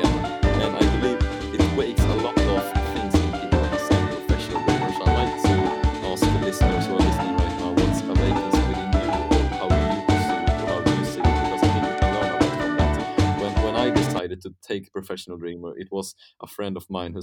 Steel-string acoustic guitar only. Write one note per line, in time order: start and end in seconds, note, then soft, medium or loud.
0.04 0.23 D3 medium
0.04 0.23 A3 medium
0.04 0.24 D4 medium
0.04 0.23 F#4 medium
0.04 0.22 A4 medium
0.23 0.42 D4 soft
0.23 0.43 F#4 medium
0.23 0.43 A4 medium
0.42 0.62 G3 medium
0.42 0.62 D4 medium
0.42 0.62 G4 loud
0.42 0.61 B4 loud
0.62 0.81 D4 soft
0.62 0.81 G4 medium
0.62 0.81 B4 soft
0.81 1.01 G3 medium
0.81 1.01 D4 medium
0.81 1.00 G4 medium
0.81 0.99 B4 loud
1.00 1.19 D4 soft
1.00 1.20 G4 medium
1.00 1.20 B4 medium
1.19 1.39 G3 medium
1.19 1.40 D4 medium
1.19 1.40 G4 medium
1.19 1.38 B4 medium
1.40 1.58 D4 soft
1.40 1.58 G4 medium
1.40 1.59 B4 medium
1.58 1.78 G3 loud
1.58 1.78 D4 loud
1.58 1.77 G4 loud
1.58 1.76 B4 loud
1.77 1.98 D4 medium
1.77 1.98 G4 medium
1.77 1.97 B4 medium
1.98 2.17 G3 loud
1.98 2.17 D4 loud
1.98 2.17 G4 loud
1.98 2.15 B4 loud
2.16 2.36 D4 soft
2.16 2.37 G4 soft
2.16 2.36 B4 medium
2.36 2.55 G3 medium
2.36 2.56 D4 medium
2.36 2.55 G4 medium
2.36 2.54 B4 loud
2.55 2.74 D4 soft
2.55 2.75 G4 medium
2.55 2.75 B4 medium
2.74 2.94 G3 medium
2.74 2.94 D4 medium
2.74 2.94 G4 medium
2.74 2.93 B4 medium
2.94 3.12 D4 soft
2.94 3.13 G4 soft
2.94 3.13 B4 medium
3.13 3.32 G3 medium
3.13 3.33 D4 loud
3.13 3.32 G4 medium
3.13 3.31 B4 loud
3.32 3.51 D4 soft
3.32 3.52 G4 medium
3.32 3.52 B4 medium
3.51 3.71 D3 medium
3.51 3.71 A3 medium
3.51 3.71 D4 medium
3.51 3.71 F#4 loud
3.51 3.69 A4 medium
3.70 3.90 D4 soft
3.70 3.90 F#4 soft
3.70 3.90 A4 medium
3.90 4.09 D3 loud
3.90 4.10 A3 medium
3.90 4.10 D4 medium
3.90 4.10 F#4 loud
3.90 4.09 A4 loud
4.10 4.28 D4 soft
4.10 4.29 F#4 medium
4.10 4.29 A4 medium
4.28 4.48 A3 medium
4.28 4.49 D4 medium
4.28 4.49 F#4 medium
4.28 4.47 A4 medium
4.48 4.67 D4 soft
4.48 4.67 F#4 medium
4.48 4.68 A4 medium
4.67 4.87 D3 medium
4.67 4.87 A3 medium
4.67 4.87 D4 medium
4.67 4.86 F#4 loud
4.67 4.85 A4 medium
4.86 5.05 D4 soft
4.86 5.06 F#4 medium
4.86 5.06 A4 medium
5.05 5.25 D3 medium
5.05 5.26 A3 medium
5.05 5.25 D4 medium
5.05 5.25 F#4 loud
5.05 5.23 A4 medium
5.24 5.44 D4 soft
5.24 5.45 F#4 medium
5.24 5.44 A4 medium
5.45 5.64 D3 medium
5.45 5.64 A3 loud
5.45 5.65 D4 loud
5.45 5.64 F#4 loud
5.45 5.62 A4 loud
5.63 5.82 D4 soft
5.63 5.83 F#4 medium
5.63 5.83 A4 medium
5.83 6.03 A3 medium
5.83 6.03 D4 medium
5.83 6.02 F#4 medium
5.83 6.01 A4 medium
6.02 6.22 D4 soft
6.02 6.22 F#4 medium
6.02 6.22 A4 medium
6.21 6.41 D3 medium
6.21 6.41 A3 loud
6.21 6.42 D4 loud
6.21 6.40 F#4 loud
6.21 6.40 A4 loud
6.41 6.61 D4 soft
6.41 6.61 F#4 medium
6.41 6.61 A4 medium
6.61 6.80 A2 medium
6.61 6.80 E3 medium
6.61 6.80 A3 medium
6.61 6.81 C#4 medium
6.61 6.81 E4 medium
6.61 6.80 A4 medium
6.81 7.01 A3 soft
6.81 7.01 C#4 soft
6.81 7.00 E4 soft
6.81 7.00 A4 soft
7.01 7.20 A2 medium
7.01 7.20 E3 medium
7.01 7.20 A3 loud
7.01 7.20 C#4 loud
7.01 7.19 E4 loud
7.01 7.18 A4 loud
7.20 7.37 A3 soft
7.20 7.38 C#4 soft
7.20 7.39 E4 soft
7.20 7.38 A4 medium
7.38 7.57 A3 medium
7.38 7.58 C#4 medium
7.38 7.58 E4 medium
7.38 7.57 A4 medium
7.58 7.77 A3 soft
7.58 7.78 C#4 soft
7.58 7.77 E4 medium
7.58 7.77 A4 medium
7.78 7.97 A2 loud
7.78 7.97 E3 loud
7.78 7.97 A3 loud
7.78 7.97 C#4 loud
7.78 7.97 E4 loud
7.78 7.96 A4 loud
7.97 8.16 A3 soft
7.97 8.16 C#4 medium
7.97 8.16 E4 medium
7.97 8.16 A4 medium
8.16 8.35 G3 loud
8.16 8.35 D4 loud
8.16 8.36 G4 loud
8.16 8.35 B4 loud
8.36 8.55 D4 soft
8.36 8.55 G4 medium
8.36 8.55 B4 medium
8.55 8.74 G3 medium
8.55 8.74 D4 medium
8.55 8.73 G4 medium
8.55 8.73 B4 loud
8.74 8.93 D4 soft
8.74 8.93 G4 soft
8.74 8.93 B4 medium
8.93 9.12 G3 medium
8.93 9.13 D4 medium
8.93 9.13 G4 medium
8.93 9.11 B4 medium
9.12 9.31 D4 soft
9.12 9.32 G4 medium
9.12 9.31 B4 medium
9.32 9.51 G3 medium
9.32 9.51 D4 medium
9.32 9.51 G4 medium
9.32 9.49 B4 loud
9.50 9.70 D4 soft
9.50 9.71 G4 soft
9.50 9.70 B4 medium
9.70 9.89 D3 medium
9.70 9.90 A3 medium
9.70 9.90 D4 medium
9.70 9.90 F#4 medium
9.70 9.88 A4 loud
9.89 10.08 D4 soft
9.89 10.08 F#4 medium
9.89 10.09 A4 medium
10.08 10.28 D3 medium
10.08 10.28 A3 loud
10.08 10.28 D4 loud
10.08 10.27 F#4 medium
10.08 10.26 A4 loud
10.27 10.46 D4 soft
10.27 10.47 F#4 medium
10.27 10.47 A4 medium
10.46 10.66 A3 medium
10.46 10.67 D4 medium
10.46 10.67 F#4 medium
10.46 10.66 A4 medium
10.67 10.85 D4 soft
10.67 10.86 F#4 medium
10.67 10.86 A4 medium
10.86 11.05 D3 medium
10.86 11.05 A3 medium
10.86 11.06 D4 medium
10.86 11.04 F#4 medium
10.86 11.04 A4 loud
11.05 11.24 D4 soft
11.05 11.25 F#4 medium
11.05 11.24 A4 medium
11.24 11.44 D3 medium
11.24 11.44 A3 medium
11.24 11.44 D4 medium
11.24 11.44 F#4 medium
11.24 11.43 A4 loud
11.44 11.63 D4 soft
11.44 11.63 F#4 medium
11.44 11.63 A4 medium
11.63 11.82 D3 loud
11.63 11.82 A3 loud
11.63 11.83 D4 loud
11.63 11.83 F#4 loud
11.63 11.81 A4 medium
11.82 12.02 D4 medium
11.82 12.02 F#4 medium
11.82 12.02 A4 medium
12.02 12.21 A3 medium
12.02 12.22 D4 medium
12.02 12.21 F#4 medium
12.02 12.20 A4 medium
12.21 12.40 D4 soft
12.21 12.40 F#4 medium
12.21 12.40 A4 medium
12.41 12.60 D3 medium
12.41 12.60 A3 medium
12.41 12.60 D4 loud
12.41 12.60 F#4 medium
12.41 12.59 A4 medium
12.60 12.80 D4 soft
12.60 12.80 F#4 medium
12.60 12.79 A4 medium
12.80 12.99 D3 medium
12.80 12.99 A3 medium
12.80 13.00 D4 medium
12.80 12.98 F#4 medium
12.80 12.97 A4 medium
12.98 13.17 D4 soft
12.98 13.18 F#4 soft
12.98 13.18 A4 medium
13.17 13.37 D3 medium
13.17 13.37 A3 medium
13.17 13.37 D4 medium
13.17 13.37 F#4 loud
13.17 13.35 A4 medium
13.36 13.56 D4 soft
13.36 13.57 F#4 medium
13.36 13.56 A4 medium
13.57 13.76 A3 medium
13.57 13.76 D4 medium
13.57 13.76 F#4 medium
13.57 13.75 A4 medium
13.76 13.96 D4 soft
13.76 13.96 F#4 medium
13.76 13.95 A4 medium
13.96 14.15 D3 medium
13.96 14.15 A3 medium
13.96 14.15 D4 medium
13.96 14.14 F#4 medium
13.96 14.13 A4 medium
14.14 14.19 F#4 soft
14.14 14.19 A4 medium